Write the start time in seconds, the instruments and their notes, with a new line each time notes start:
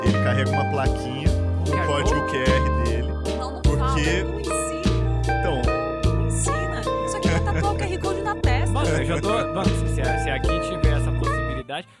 Already playing: tonewheel organ A3 C4 D#4 G4
0.05 fingered electric bass G2, upright piano D#4 G4 A4 C5, snare, closed hi-hat
0.14 clean electric guitar D#5
0.45 upright piano D#4 G4 A4 D#5, closed hi-hat
0.53 clean electric guitar G5
0.83 upright piano D#4 G4 A4 D5, kick, closed hi-hat
1.24 fingered electric bass F2, upright piano D#4 G4 A4 D5, kick, closed hi-hat
1.65 upright piano D#4 G4 A4 D5, closed hi-hat
1.73 clean electric guitar C5
2.05 upright piano D#4 G4 A4 D5, kick, closed hi-hat
2.12 clean electric guitar C5
2.45 fingered electric bass D2, upright piano D#4 G4 A4 D5, snare, closed hi-hat
2.50 clean electric guitar C5
2.85 upright piano D#4 G4 A4 D5, closed hi-hat
3.25 upright piano D#4 G4 A4 D5, snare, closed hi-hat
3.64 fingered electric bass C2, tonewheel organ D3 A#3 E4 A5, upright piano E4 A4 A#4 D5, kick, closed hi-hat
4.04 upright piano E4 A4 A#4 D5, closed hi-hat
4.44 upright piano E4 A4 A#4 D6, closed hi-hat
4.51 clean electric guitar D#5
4.83 fingered electric bass A#1, upright piano E4 A4 A#4 D6, snare, closed hi-hat
5.24 upright piano E4 A4 A#4, closed hi-hat
5.28 upright piano D5, clean electric guitar G5
5.63 upright piano E4 A4 A#4 C5, kick, closed hi-hat
5.68 clean electric guitar D#5
6.03 fingered electric bass A1, upright piano E4 A4 A#4 D6, kick, closed hi-hat
6.44 upright piano E4 A4 A#4 G5, closed hi-hat
6.48 clean electric guitar D#5
6.83 upright piano E4 A4 A#4 D5, closed hi-hat
6.87 clean electric guitar C5
7.23 fingered electric bass E1, upright piano E4 A4 A#4 E5, snare, closed hi-hat
7.63 upright piano E4 A4 A#4 D5, closed hi-hat
8.03 upright piano E4 A4 A#4 D5, closed hi-hat
8.43 fingered electric bass G1, tonewheel organ D3 A#3 E4 A5, upright piano E4 A4 A#4 D5, kick, closed hi-hat
8.82 upright piano E4 A4 A#4 D5, closed hi-hat
9.22 upright piano E4 A4 A#4 D6, closed hi-hat
9.29 clean electric guitar D#5
9.63 fingered electric bass A1, upright piano E4 A4 A#4 D6, snare, closed hi-hat
10.03 upright piano E4 A4 A#4 E5, closed hi-hat
10.08 clean electric guitar G5
10.43 upright piano E4 A4 A#4 C5, kick, closed hi-hat
10.49 clean electric guitar D#5
10.83 fingered electric bass A#1, upright piano E4 A4 A#4 D6, kick, closed hi-hat
11.21 upright piano E4 A4 A#4 D6, closed hi-hat
11.27 clean electric guitar D#5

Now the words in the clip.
Ele carrega uma plaquinha Com com, o código Code? QR dele. Não, não Porque- fala, não ensina. Então- Ronaldo, não ensina. Isso aqui vai tatuar o QR Code na testa. Mano, eu já tô. Mano, se, se, aqui tiver essa possibilidade.